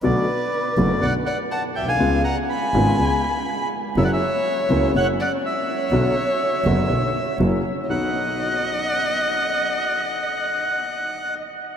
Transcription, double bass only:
X:1
M:4/4
L:1/8
Q:1/4=122
K:F#phr
V:1 name="Double bass" clef=bass
B,,, z2 F,,, B,,, z2 B,,, | C,, z2 ^G,,, C,, z3 | F,,, z2 C,, F,,, z3 | B,,, z2 F,,, B,,, z F,,, z |
B,,, z6 z | z8 |]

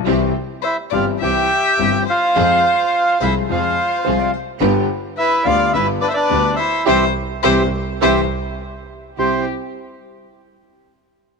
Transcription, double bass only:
X:1
M:4/4
L:1/8
Q:1/4=106
K:C
V:1 name="Double bass" clef=bass
C,, z2 G,,, C,, z G,,, z | F,, z2 C,, F,, z C,, z | G,,, z2 D,, G,,, z D,, z | C,, z C,, z C,, z3 |
C,, z6 z |]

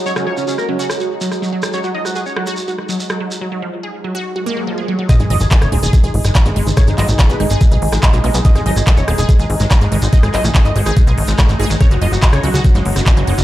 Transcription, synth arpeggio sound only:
X:1
M:4/4
L:1/16
Q:1/4=143
K:F#dor
V:1 name="Synth arpeggio sound" clef=bass
F, F, ^E, z G z F, F z F z F, z F, F, z | F, F, ^E, z G z F, F z F z F, z F, F, z | F, F, ^E, z G z F, F z F ^A, F, E, G F, F, | G, G, F, z A z G, G z G z G, z G, G, z |
G, G, F, z A z G, G z G z G, z G, G, z | G, G, F, z A z G, G z G z G, z G, G, z | G, G, F, z A z G, G z G z G, G, A, G z | F, F, ^E, z G z F, F z G, z F, z F, F, z |]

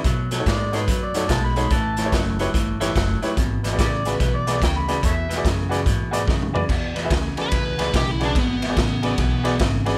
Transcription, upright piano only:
X:1
M:4/4
L:1/16
Q:"Swing" 1/4=144
K:Emix
V:1 name="Upright piano"
z2 [Ac] [^DFAc] z2 [DFAc] z3 [DFAc] z3 [DFAc] z | z2 [Bc] [E=GBc] z2 [EGBc] z3 [EGBc] z3 [EGBc] z | z2 [Bd] [FGBd] z2 [FGBd] z3 [FGBd] z3 [FGBd] z | z2 [Be] [FGBd] z2 [FGBd] z3 [FGBd] z3 [FGBd] z |
z2 [Bd] [FGBe] z2 [FGBd] z3 [FGBd] z3 [FGBd] z | z2 [Be] [FGBd] z2 [FGBd] z3 [FGBd] z3 [FGBd] z |]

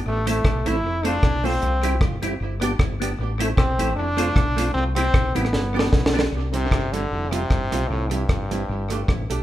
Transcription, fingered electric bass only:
X:1
M:4/4
L:1/8
Q:"Swing" 1/4=153
K:C
V:1 name="Fingered electric bass" clef=bass
A,,,2 B,,, A,,, F,,,2 B,,,2 | C,,2 G,,,2 G,,,2 G,,,2 | A,,,2 B,,, A,,, F,,,2 B,,,2 | C,,2 B,,, A,,, G,,,2 B,,,2 |
C,,2 G,,,2 F,,,2 G,,, B,,, | C,,2 G,,,2 G,,,2 A,,, B,,, |]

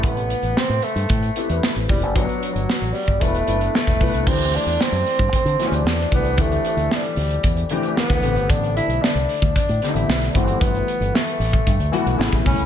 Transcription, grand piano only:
X:1
M:4/4
L:1/8
Q:1/4=114
K:Dmix
V:1 name="Grand piano"
[C,A,EGB]2 z3 [A,CEGB]2 [A,CEGB] | [F,B,DFB]3 z [A,B,DEB] [A,B,DEB]2 [A,B,DEB] | [E,A,CDG]3 z2 [E,A,CDFG]2 [E,A,CDG] | [E,A,CDG]3 z2 [E,A,CDG]2 [D,A,B,CG]- |
[D,A,B,CG]2 z3 [D,A,B,CG]2 [E,G,A,B,F]- | [E,G,A,B,F]2 z3 [E,G,A,B,F] [^C,G,A,B,E] [C,G,A,B,E] |]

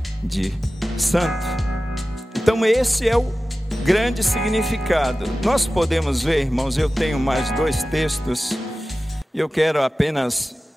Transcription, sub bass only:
X:1
M:4/4
L:1/16
Q:1/4=78
K:G#m
V:1 name="Sub bass" clef=bass
G,,,8- G,,,3 z3 G,,,2 | G,,,8- G,,,3 G,,,3 D,, C,, | G,,,8- G,,,3 z3 G,,,2 |]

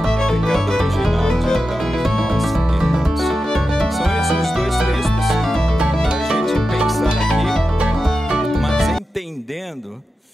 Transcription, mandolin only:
X:1
M:4/4
L:1/8
Q:"Swing" 1/4=240
K:D
V:1 name="Mandolin"
z8 | z8 | z8 | z8 |
z2 [B,EBg] z3 [B,EBg] z | z2 [A,Eca] z3 [A,Eca] z | z2 [A,Fda] z3 [A,Fda] z | z2 [A,Eca] z3 [A,Eca] z |
z2 [A,Fda] z3 [A,Fda] z |]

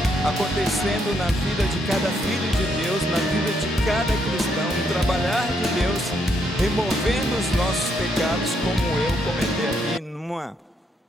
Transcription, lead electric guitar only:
X:1
M:4/4
L:1/16
Q:1/4=96
K:Fmix
V:1 name="Lead electric guitar"
^f6 z8 z2 | e4 d3 A B3 c d3 e | f6 z8 z2 | e4 _d3 A B3 c d3 f |]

